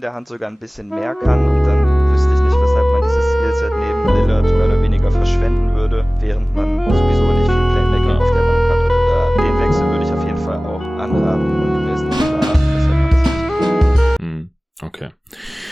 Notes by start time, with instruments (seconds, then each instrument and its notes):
0.91 alto saxophone E4
1.14 alto saxophone F#4
1.21 upright bass C#2, grand piano B3 D#4
1.26 grand piano E4 F#4, alto saxophone G#4
1.84 alto saxophone F#4
2.53 alto saxophone B4
3.02 alto saxophone A#4
3.68 alto saxophone A#4
3.72 alto saxophone G#4
4.04 upright bass F1, grand piano G3 C4
4.08 grand piano A3 D#4 G4, alto saxophone B4
4.43 alto saxophone A4
5.14 alto saxophone F4
6.56 alto saxophone D#4
6.78 alto saxophone F4
6.86 upright bass E1, grand piano G#3 B3
6.91 grand piano C#4 F#4, alto saxophone G#4
7.49 alto saxophone F#4
8.20 alto saxophone B4
8.33 alto saxophone A#4
8.90 alto saxophone B4
9.35 grand piano G#3 B3 C#4 F#4, alto saxophone G#4
9.68 grand piano D#2 F3 A#3
9.73 grand piano F#3 C#4 F5
10.80 alto saxophone F#4
11.10 grand piano D2 F#3 A3
11.14 grand piano E3 C4
12.20 alto saxophone D#4, snare
12.42 snare
12.54 upright bass C#2, kick, crash
12.92 alto saxophone E4
13.11 kick, ride
13.24 snare, hi-hat pedal, ride
13.49 alto saxophone G#4
13.59 grand piano E3 F#3 B3 D#4, snare
13.81 kick, ride
13.95 alto saxophone A#4, kick, ride